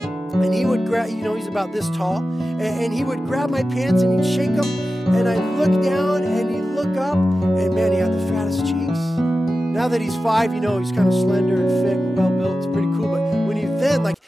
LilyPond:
\new Staff \with { instrumentName = "Steel-string acoustic guitar" } { \time 3/4 \key b \dorian \tempo 4 = 102 << { r4 a8 a'8 e'8 a'8 | r4 e'8 gis'4. | r4 d'8 a16 b16 d'4 | <fis a d' fis'>4 d'8 a8 d'4 |
r4 cis'8 a4. | r4 gis'8 e'8 gis'4 | r4 d'8 cis'8 d'4 | r4 cis'8 a8 cis'4 | } \\ { <d e>8 fis2~ fis8 | e8 b4. d8 cis8 | b,8 fis2 fis8 | d8 fis2 fis8 |
fis,8 fis4. cis8 d8 | e8 b2 b8 | b,8 fis2 fis8 | cis8 e2 e8 | } >> }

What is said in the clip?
and he would grab, you know, he's about this tall, and, he would grab my pants and he'd shake them, and I'd look down and he'd look up, and man, he had the fattest cheeks. Now that he's five, you know, he's kind of slender and fit and well built. It's pretty cool. But when he then, like,